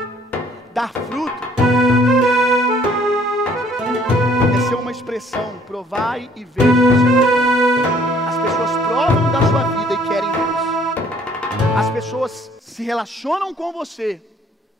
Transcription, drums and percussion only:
0.33 darbuka tek, frame drum
0.49 darbuka ka
0.95 darbuka tek, frame drum
1.12 darbuka ka
1.27 darbuka tek
1.42 darbuka ka
1.58 darbuka dum, frame drum
1.90 darbuka dum
2.37 darbuka ka
2.53 darbuka ka
2.84 darbuka tek, frame drum
3.15 darbuka ka
3.46 darbuka tek, frame drum
3.77 darbuka ka
4.09 darbuka dum, frame drum
4.40 darbuka dum, frame drum
4.71 darbuka ka
4.87 darbuka ka
5.03 darbuka ka
5.33 darbuka tek, frame drum
5.64 darbuka ka
5.95 darbuka tek, frame drum
6.28 darbuka ka
6.58 darbuka dum, frame drum
6.90 darbuka dum, frame drum
7.37 darbuka ka
7.52 darbuka ka
7.84 darbuka tek, frame drum
8.16 darbuka ka
8.47 darbuka tek, frame drum
8.78 darbuka ka
9.08 darbuka dum, frame drum
9.25 darbuka ka
9.40 darbuka dum, frame drum
9.71 darbuka ka
9.87 darbuka ka
10.02 darbuka ka
10.34 darbuka tek, frame drum
10.50 darbuka ka
10.65 darbuka ka
10.81 darbuka ka
10.97 darbuka tek, frame drum
11.04 darbuka ka
11.12 darbuka tek
11.19 darbuka ka
11.27 darbuka tek
11.35 darbuka ka
11.43 darbuka tek
11.51 darbuka ka
11.59 darbuka dum, frame drum

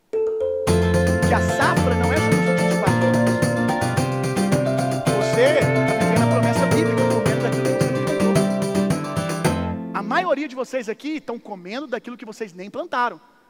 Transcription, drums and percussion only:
0.67 pandeiro
0.82 pandeiro
0.94 pandeiro
1.07 pandeiro
1.22 pandeiro
1.37 pandeiro
1.49 pandeiro
1.61 pandeiro
1.77 pandeiro
1.91 pandeiro
2.03 pandeiro
2.16 pandeiro
2.32 pandeiro
2.46 pandeiro
2.58 pandeiro
2.71 pandeiro
2.87 pandeiro
3.01 pandeiro
3.14 pandeiro
3.27 pandeiro
3.42 pandeiro
3.57 pandeiro
3.69 pandeiro
3.82 pandeiro
3.97 pandeiro
4.12 pandeiro
4.23 pandeiro
4.37 pandeiro
4.52 pandeiro
4.67 pandeiro
4.79 pandeiro
4.91 pandeiro
5.07 pandeiro
5.21 pandeiro
5.33 pandeiro
5.46 pandeiro
5.62 pandeiro
5.76 pandeiro
5.88 pandeiro
6.01 pandeiro
6.16 pandeiro
6.31 pandeiro
6.43 pandeiro
6.56 pandeiro
6.71 pandeiro
6.86 pandeiro
6.98 pandeiro
7.10 pandeiro
7.26 pandeiro
7.40 pandeiro
7.52 pandeiro
7.65 pandeiro
7.81 pandeiro
7.95 pandeiro
8.07 pandeiro
8.20 pandeiro
8.35 pandeiro
8.50 pandeiro
8.62 pandeiro
8.75 pandeiro
8.90 pandeiro
9.04 pandeiro
9.17 pandeiro
9.29 pandeiro
9.45 pandeiro

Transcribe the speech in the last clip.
Que a safra não é sobre os últimos quatro anos. Você está vivendo a promessa bíblica, comendo daquilo que você não plantou. A maioria de vocês aqui estão comendo daquilo que vocês nem plantaram.